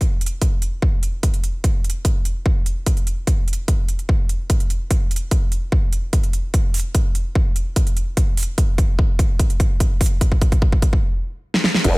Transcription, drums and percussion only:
0.01 kick medium
0.01 closed hi-hat medium
0.21 closed hi-hat soft
0.26 closed hi-hat medium
0.42 kick medium
0.42 closed hi-hat medium
0.62 closed hi-hat medium
0.82 kick loud
1.03 closed hi-hat medium
1.23 kick medium
1.23 closed hi-hat medium
1.34 closed hi-hat soft
1.44 closed hi-hat medium
1.64 kick loud
1.64 closed hi-hat medium
1.84 closed hi-hat soft
1.90 closed hi-hat medium
2.05 kick medium
2.05 closed hi-hat medium
2.25 closed hi-hat medium
2.46 kick loud
2.66 closed hi-hat medium
2.86 kick medium
2.86 closed hi-hat medium
2.97 closed hi-hat soft
3.07 closed hi-hat soft
3.27 kick loud
3.27 closed hi-hat medium
3.48 closed hi-hat soft
3.53 closed hi-hat medium
3.68 kick medium
3.68 closed hi-hat medium
3.89 closed hi-hat soft
3.99 closed hi-hat soft
4.09 kick loud
4.29 closed hi-hat medium
4.50 kick loud
4.50 closed hi-hat medium
4.60 closed hi-hat soft
4.70 closed hi-hat soft
4.91 kick loud
4.91 closed hi-hat medium
5.11 closed hi-hat soft
5.16 closed hi-hat medium
5.31 kick loud
5.31 closed hi-hat medium
5.52 closed hi-hat soft
5.72 kick loud
5.93 closed hi-hat medium
6.13 kick loud
6.13 closed hi-hat medium
6.23 closed hi-hat soft
6.33 closed hi-hat medium
6.54 kick loud
6.54 closed hi-hat medium
6.74 open hi-hat medium
6.79 closed hi-hat medium
6.95 kick loud
6.95 closed hi-hat medium
7.15 closed hi-hat medium
7.35 kick loud
7.56 closed hi-hat medium
7.76 kick loud
7.76 closed hi-hat medium
7.87 closed hi-hat soft
7.97 closed hi-hat soft
8.17 kick loud
8.17 closed hi-hat medium
8.37 open hi-hat loud
8.43 closed hi-hat medium
8.58 kick loud
8.58 closed hi-hat medium
8.78 kick loud
8.78 closed hi-hat medium
8.99 kick loud
9.19 kick loud
9.19 closed hi-hat medium
9.39 kick loud
9.39 closed hi-hat medium
9.50 closed hi-hat soft
9.60 kick loud
9.60 closed hi-hat medium
9.80 kick loud
9.80 closed hi-hat medium
10.01 kick loud
10.01 open hi-hat loud
10.06 closed hi-hat medium
10.21 kick loud
10.21 closed hi-hat medium
10.32 kick medium
10.42 kick loud
10.42 closed hi-hat medium
10.52 kick medium
10.52 closed hi-hat soft
10.62 kick loud
10.72 kick medium
10.82 kick loud
10.82 closed hi-hat medium
10.93 kick medium
11.54 snare medium
11.64 snare medium
11.75 snare medium
11.84 kick loud
11.84 closed hi-hat medium
11.84 crash loud

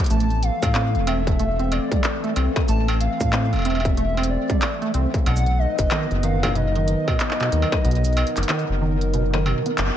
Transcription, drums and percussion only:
0.04 closed hi-hat soft
0.06 closed hi-hat medium
0.10 shaker medium
0.20 closed hi-hat medium
0.30 closed hi-hat soft
0.43 closed hi-hat medium
0.63 kick loud
0.63 closed hi-hat medium
0.63 struck metal medium
0.63 shaker medium
0.75 clap loud
0.75 closed hi-hat medium
0.75 struck metal medium
0.95 closed hi-hat soft
1.07 closed hi-hat medium
1.07 struck metal medium
1.27 kick loud
1.27 closed hi-hat medium
1.39 closed hi-hat medium
1.59 closed hi-hat soft
1.72 closed hi-hat medium
1.72 struck metal medium
1.92 kick loud
1.92 closed hi-hat medium
2.04 clap loud
2.04 closed hi-hat soft
2.24 closed hi-hat soft
2.36 closed hi-hat medium
2.36 struck metal soft
2.56 kick loud
2.56 closed hi-hat soft
2.56 struck metal medium
2.68 closed hi-hat medium
2.68 shaker medium
2.88 closed hi-hat soft
2.88 struck metal medium
3.01 closed hi-hat medium
3.21 kick loud
3.21 shaker medium
3.33 clap loud
3.33 closed hi-hat soft
3.33 struck metal medium
3.53 closed hi-hat soft
3.53 struck metal soft
3.56 struck metal soft
3.59 struck metal soft
3.62 closed hi-hat medium
3.62 struck metal soft
3.65 struck metal soft
3.70 struck metal soft
3.75 struck metal soft
3.80 struck metal soft
3.85 kick loud
3.85 closed hi-hat soft
3.97 closed hi-hat medium
4.17 closed hi-hat soft
4.17 struck metal medium
4.23 closed hi-hat medium
4.50 kick loud
4.50 closed hi-hat soft
4.62 clap loud
4.62 closed hi-hat medium
4.62 struck metal medium
4.82 closed hi-hat soft
4.94 closed hi-hat medium
5.14 kick loud
5.14 closed hi-hat medium
5.26 closed hi-hat medium
5.26 struck metal medium
5.36 shaker medium
5.46 closed hi-hat soft
5.79 kick loud
5.79 closed hi-hat medium
5.79 shaker medium
5.91 clap loud
5.91 closed hi-hat medium
5.91 struck metal loud
5.91 struck metal medium
6.11 closed hi-hat soft
6.23 closed hi-hat medium
6.43 kick loud
6.43 closed hi-hat medium
6.43 struck metal medium
6.45 kick medium
6.47 kick medium
6.48 kick medium
6.50 kick soft
6.52 kick soft
6.54 kick soft
6.54 closed hi-hat medium
6.75 closed hi-hat soft
6.88 closed hi-hat medium
7.08 kick loud
7.08 struck metal medium
7.20 clap loud
7.20 closed hi-hat medium
7.31 clap medium
7.40 clap medium
7.40 closed hi-hat soft
7.52 closed hi-hat medium
7.62 struck metal medium
7.72 kick loud
7.72 closed hi-hat soft
7.72 struck metal medium
7.85 closed hi-hat medium
7.91 closed hi-hat soft
7.95 closed hi-hat soft
8.05 closed hi-hat soft
8.05 shaker medium
8.13 closed hi-hat soft
8.17 closed hi-hat soft
8.17 struck metal medium
8.27 closed hi-hat medium
8.37 clap medium
8.37 closed hi-hat medium
8.37 shaker medium
8.43 closed hi-hat medium
8.49 clap loud
8.49 closed hi-hat medium
8.49 struck metal loud
8.59 closed hi-hat soft
9.01 closed hi-hat medium
9.14 closed hi-hat medium
9.34 closed hi-hat soft
9.34 struck metal medium
9.46 struck metal medium
9.66 closed hi-hat medium
9.78 clap loud
9.78 closed hi-hat medium

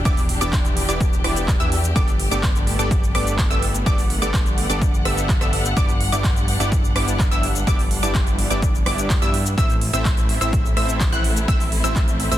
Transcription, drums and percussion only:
0.05 kick loud
0.05 closed hi-hat medium
0.05 shaker medium
0.17 open hi-hat medium
0.17 shaker soft
0.29 open hi-hat loud
0.41 closed hi-hat medium
0.41 shaker medium
0.53 kick loud
0.53 clap loud
0.53 closed hi-hat medium
0.53 shaker medium
0.65 closed hi-hat soft
0.65 shaker soft
0.77 open hi-hat loud
0.89 closed hi-hat medium
0.89 shaker medium
1.01 kick loud
1.01 closed hi-hat medium
1.01 shaker medium
1.13 shaker soft
1.24 cross-stick medium
1.24 open hi-hat loud
1.36 closed hi-hat medium
1.36 shaker medium
1.48 kick loud
1.48 clap loud
1.48 closed hi-hat medium
1.48 shaker medium
1.60 closed hi-hat soft
1.60 shaker soft
1.72 open hi-hat loud
1.84 closed hi-hat medium
1.84 shaker medium
1.96 kick loud
1.96 closed hi-hat medium
1.96 shaker medium
2.08 closed hi-hat soft
2.08 shaker soft
2.20 open hi-hat loud
2.31 closed hi-hat medium
2.31 shaker medium
2.43 kick loud
2.43 clap loud
2.43 closed hi-hat medium
2.43 shaker medium
2.55 closed hi-hat soft
2.55 shaker soft
2.67 open hi-hat loud
2.79 closed hi-hat medium
2.79 shaker medium
2.91 kick loud
2.91 closed hi-hat medium
2.91 shaker medium
3.04 shaker soft
3.15 cross-stick medium
3.15 open hi-hat loud
3.27 closed hi-hat medium
3.27 shaker medium
3.39 kick loud
3.39 clap loud
3.39 closed hi-hat medium
3.39 shaker medium
3.51 closed hi-hat soft
3.51 shaker soft
3.62 open hi-hat loud
3.74 closed hi-hat medium
3.74 shaker medium
3.86 kick loud
3.86 closed hi-hat medium
3.86 shaker medium
3.98 open hi-hat medium
3.98 shaker soft
4.10 open hi-hat loud
4.22 closed hi-hat medium
4.22 shaker medium
4.34 kick loud
4.34 clap loud
4.34 closed hi-hat medium
4.34 shaker medium
4.46 closed hi-hat soft
4.46 shaker soft
4.58 open hi-hat loud
4.70 closed hi-hat medium
4.70 shaker medium
4.82 kick loud
4.82 closed hi-hat medium
4.82 shaker medium
4.94 shaker soft
5.05 cross-stick medium
5.05 open hi-hat loud
5.17 closed hi-hat medium
5.17 shaker medium
5.29 kick loud
5.29 clap loud
5.29 closed hi-hat medium
5.29 shaker medium
5.41 cross-stick medium
5.41 closed hi-hat soft
5.41 shaker soft
5.53 open hi-hat loud
5.65 closed hi-hat medium
5.65 shaker medium
5.77 kick loud
5.77 closed hi-hat medium
5.77 shaker medium
5.89 closed hi-hat soft
5.89 shaker soft
6.01 open hi-hat loud
6.12 closed hi-hat medium
6.12 shaker medium
6.24 kick loud
6.24 clap loud
6.24 closed hi-hat medium
6.24 shaker medium
6.36 closed hi-hat soft
6.36 shaker soft
6.48 open hi-hat loud
6.60 closed hi-hat medium
6.60 shaker medium
6.72 kick loud
6.72 closed hi-hat medium
6.72 shaker medium
6.85 shaker soft
6.96 cross-stick medium
6.96 open hi-hat loud
7.08 closed hi-hat soft
7.08 shaker medium
7.19 kick loud
7.19 clap loud
7.19 closed hi-hat medium
7.19 shaker medium
7.32 closed hi-hat soft
7.32 shaker soft
7.43 open hi-hat loud
7.55 closed hi-hat medium
7.55 shaker medium
7.67 kick loud
7.67 closed hi-hat medium
7.67 shaker medium
7.79 open hi-hat medium
7.79 shaker soft
7.91 open hi-hat loud
8.03 closed hi-hat medium
8.03 shaker medium
8.15 kick loud
8.15 clap loud
8.15 closed hi-hat medium
8.15 shaker medium
8.27 closed hi-hat soft
8.27 shaker soft
8.39 open hi-hat loud
8.50 closed hi-hat medium
8.50 shaker medium
8.62 kick loud
8.62 closed hi-hat medium
8.62 shaker medium
8.75 shaker soft
8.86 cross-stick medium
8.86 open hi-hat loud
8.98 closed hi-hat medium
8.98 shaker medium
9.10 kick loud
9.10 clap loud
9.10 closed hi-hat medium
9.10 shaker medium
9.22 closed hi-hat soft
9.22 shaker soft
9.34 open hi-hat loud
9.46 closed hi-hat medium
9.46 shaker medium
9.58 kick loud
9.58 closed hi-hat medium
9.58 shaker medium
9.70 closed hi-hat soft
9.70 shaker soft
9.81 open hi-hat loud
9.93 closed hi-hat medium
9.93 shaker medium
10.05 kick loud
10.05 clap loud
10.05 closed hi-hat medium
10.05 shaker medium
10.17 closed hi-hat soft
10.17 shaker soft
10.29 open hi-hat loud
10.41 closed hi-hat medium
10.41 shaker medium
10.53 kick loud
10.53 closed hi-hat medium
10.53 shaker medium
10.66 shaker soft
10.77 cross-stick medium
10.77 open hi-hat loud
10.89 closed hi-hat medium
10.89 shaker medium
11.00 kick loud
11.00 clap loud
11.00 closed hi-hat medium
11.00 shaker medium
11.12 closed hi-hat soft
11.12 shaker soft
11.24 open hi-hat loud
11.36 closed hi-hat medium
11.36 shaker medium
11.48 kick loud
11.48 closed hi-hat medium
11.48 shaker medium
11.60 open hi-hat medium
11.60 shaker soft
11.72 open hi-hat loud
11.84 closed hi-hat medium
11.84 shaker medium
11.96 kick loud
11.96 clap loud
11.96 closed hi-hat medium
11.96 shaker medium
12.08 closed hi-hat soft
12.08 shaker soft
12.20 open hi-hat loud
12.32 closed hi-hat medium
12.32 shaker medium

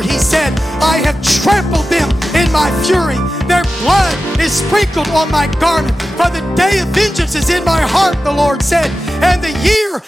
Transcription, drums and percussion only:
0.10 closed hi-hat medium
0.22 kick medium
0.33 snare medium
0.33 clap loud
0.33 closed hi-hat loud
0.57 kick loud
0.57 closed hi-hat medium
0.81 closed hi-hat medium
1.04 kick loud
1.04 closed hi-hat medium
1.28 snare loud
1.28 clap loud
1.28 closed hi-hat loud
1.52 closed hi-hat medium
1.75 kick loud
1.75 closed hi-hat loud
1.99 closed hi-hat medium
2.11 kick medium
2.22 snare medium
2.22 clap loud
2.22 closed hi-hat loud
2.46 kick loud
2.46 closed hi-hat medium
3.64 kick medium
3.64 crash medium
3.99 kick medium
4.12 snare medium
4.12 clap loud
4.35 kick medium
4.82 kick medium
5.06 snare medium
5.06 clap loud
5.53 kick loud
5.89 kick medium
6.01 snare medium
6.01 clap loud
6.24 kick medium
6.95 snare medium
6.95 clap loud
7.19 kick medium
7.42 kick loud
7.78 kick medium
7.90 snare medium
7.90 clap loud
8.13 kick medium
8.60 kick medium
8.84 snare loud
8.84 clap loud
9.31 kick loud
9.67 kick medium

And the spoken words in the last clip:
He said, I have trampled them in my fury. Their blood is sprinkled on my garment. For the day of vengeance is in my heart, the Lord said, and the year